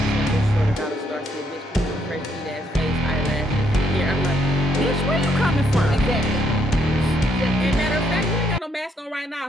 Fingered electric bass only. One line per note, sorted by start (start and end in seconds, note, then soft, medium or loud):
0.00 0.23 C#1 loud
0.28 0.74 C#1 medium
2.76 3.22 E1 loud
3.25 3.49 C#1 medium
3.51 3.74 C#1 medium
3.75 5.45 F#1 loud
5.50 5.96 C#1 medium
5.98 6.45 C#1 loud
6.50 6.72 C#1 medium
6.73 7.19 D#1 loud
7.23 7.69 B1 loud
7.73 8.19 A1 loud
8.24 8.58 A1 medium